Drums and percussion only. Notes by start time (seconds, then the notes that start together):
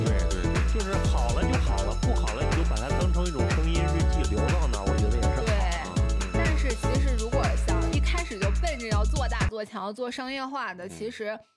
0.06 kick, closed hi-hat, ride, cabasa
0.19 closed hi-hat, ride, cabasa
0.31 cross-stick, open hi-hat, ride, cabasa
0.44 closed hi-hat, cabasa
0.55 kick, cross-stick, snare, clap, closed hi-hat, ride, cabasa
0.68 closed hi-hat, ride, cabasa
0.79 cross-stick, snare, open hi-hat, ride, cabasa
0.93 snare, closed hi-hat, ride, cabasa
1.05 kick, snare, closed hi-hat, ride, cabasa
1.17 snare, closed hi-hat, ride, cabasa
1.29 kick, snare, open hi-hat, ride, cabasa
1.42 cabasa
1.53 kick, snare, clap, closed hi-hat, ride, cabasa
1.67 closed hi-hat, cabasa
1.77 open hi-hat, ride, cabasa
1.91 closed hi-hat, cabasa
2.03 kick, closed hi-hat, ride, cabasa
2.15 closed hi-hat, ride, cabasa
2.27 cross-stick, clap, open hi-hat, ride, cabasa
2.41 cabasa
2.52 kick, cross-stick, snare, clap, closed hi-hat, ride, cabasa
2.65 closed hi-hat, cabasa
2.76 open hi-hat, cabasa
2.90 closed hi-hat, cabasa
3.01 kick, closed hi-hat, ride, cabasa
3.14 closed hi-hat, ride, cabasa
3.26 open hi-hat, ride, cabasa
3.39 cabasa
3.50 kick, snare, clap, closed hi-hat, ride, cabasa
3.63 closed hi-hat, ride, cabasa
3.75 open hi-hat, ride, cabasa
3.88 snare, closed hi-hat, cabasa
4.00 kick, closed hi-hat, ride, cabasa
4.13 closed hi-hat, ride, cabasa
4.24 cross-stick, open hi-hat, ride, cabasa
4.37 closed hi-hat, cabasa
4.49 kick, cross-stick, snare, clap, closed hi-hat, ride, cabasa
4.62 closed hi-hat, ride, cabasa
4.73 cross-stick, open hi-hat, ride, cabasa
4.87 closed hi-hat, cabasa
4.98 kick, closed hi-hat, ride, cabasa
5.11 closed hi-hat, cabasa
5.23 kick, open hi-hat, cabasa
5.36 cabasa
5.47 kick, snare, clap, closed hi-hat, ride, cabasa
5.60 closed hi-hat, cabasa
5.71 open hi-hat, ride, cabasa
5.85 closed hi-hat, cabasa
5.96 kick, closed hi-hat, ride, cabasa
6.09 closed hi-hat, ride, cabasa
6.21 cross-stick, clap, open hi-hat, ride, cabasa
6.34 cabasa
6.45 kick, cross-stick, snare, clap, closed hi-hat, ride, cabasa
6.58 closed hi-hat, cabasa
6.69 cross-stick, open hi-hat, cabasa
6.83 closed hi-hat, cabasa
6.95 kick, closed hi-hat, ride, cabasa
7.08 closed hi-hat, ride, cabasa
7.18 open hi-hat, ride, cabasa
7.32 cabasa
7.43 kick, snare, clap, closed hi-hat, ride, cabasa
7.57 closed hi-hat, ride, cabasa
7.68 open hi-hat, ride, cabasa
7.82 snare, closed hi-hat, cabasa
7.93 kick, closed hi-hat, cabasa
8.06 closed hi-hat, cabasa
8.18 cross-stick, open hi-hat, cabasa
8.31 closed hi-hat, cabasa
8.42 kick, cross-stick, clap, closed hi-hat, cabasa
8.55 closed hi-hat, cabasa
8.67 open hi-hat, cabasa
8.80 closed hi-hat, cabasa
8.91 kick, closed hi-hat, cabasa
9.04 closed hi-hat, cabasa
9.16 kick, open hi-hat, cabasa
9.29 cabasa
9.41 kick, clap, closed hi-hat, cabasa